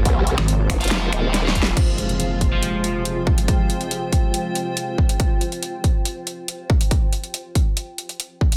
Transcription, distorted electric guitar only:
\new Staff \with { instrumentName = "Distorted electric guitar" } { \time 4/4 \key f \minor \tempo 4 = 140 r4. r16 <f' c'' f''>4. <f' c'' f''>16 r8 | r4. r16 <f' c'' f''>4.~ <f' c'' f''>16 <f' c'' f''>16 r16 | r1 | r1 |
r1 | }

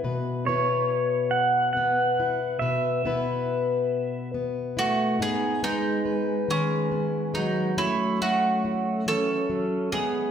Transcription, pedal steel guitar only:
\new Staff \with { instrumentName = "Pedal steel guitar" } { \time 6/8 \key gis \phrygian \tempo 4. = 47 r8 cis''4 fis''8 fis''4 | e''2 r8 a8 | b8 gis4 gis4 fis8 | a8 a4 cis'4 b8 | }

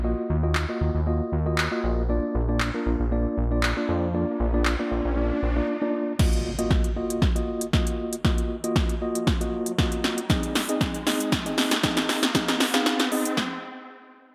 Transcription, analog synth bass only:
\new Staff \with { instrumentName = "Analog synth bass" } { \clef bass \time 4/4 \key ees \dorian \tempo 4 = 117 bes,,8 ees,4 ees,16 ees,8. ees,4 bes,,8~ | bes,,8 bes,,4 bes,,16 bes,,8. bes,,4 f,8~ | f,8 bes,,4 bes,,16 bes,,8. bes,,8 r4 | r1 |
r1 | r1 | r1 | }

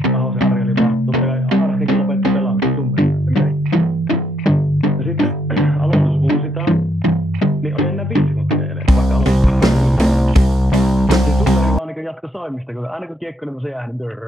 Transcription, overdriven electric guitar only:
\new Staff \with { instrumentName = "Overdriven electric guitar" } { \clef bass \time 4/4 \key c \dorian \tempo 4 = 82 <c g>8 <c g>8 <c a>8 <c a>8 <c g>8 <c g>8 <c g>8 <c g>8 | <g, d>8 <g, d>8 <g, e>8 <g, e>8 <g, d>8 <g, d>8 <g, d>8 <g, d>8 | <g, d>8 <g, d>8 <g, e>8 <g, e>8 <g, d>8 <g, d>8 <g, d>8 <g, d>8 | <c g>8 <c g>8 <c a>8 <c a>8 <c g>8 <c g>8 <c g>8 <c g>8 | }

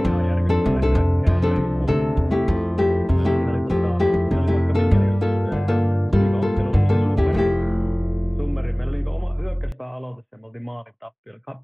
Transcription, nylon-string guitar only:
\new Staff \with { instrumentName = "Nylon-string guitar" } { \time 4/4 \key f \major \tempo 4 = 99 << { <c' d' a'>8. <c' d' a'>8 <c' d' a'>4 <c' d' a'>8. <c' d' a'>8. <a e' g'>16~ | <a e' g'>8 <a e' g'>8 r16 <a e' g'>8. <a e' g'>16 r16 <a e' g'>8. <a e' g'>8 <bes f' a'>16~ | <bes f' a'>8 <bes f' a'>8. <bes f' a'>8. <bes f' a'>8 <bes f' a'>8. <bes f' a'>8 <a e' g'>16~ | <a e' g'>8 r2. r8 | } \\ { f4 c4 f4 c4 | f4 c4 f4 c4 | g4 d4 g4 d4 | <f a e' g'>1 | } >> }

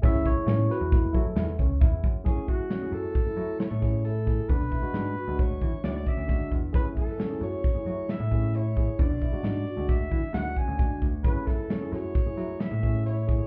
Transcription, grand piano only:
\new Staff \with { instrumentName = "Grand piano" } { \time 5/4 \key fis \minor \tempo 4 = 134 cis'8 e'8 cis'8 fis'4 e'8 e'8 cis'8 e'4 | cis'8 e'8 cis'8 fis'4 e'8 e'8 cis'8 e'4 | d'8 e'8 d'8 fis'4 e'8 e'8 cis'8 d'4 | cis'8 e'8 cis'8 fis'4 e'8 e'8 cis'8 e'4 |
d'8 e'8 d'8 fis'4 e'8 e'8 cis'8 d'4 | cis'8 e'8 cis'8 fis'4 e'8 e'8 cis'8 e'4 | }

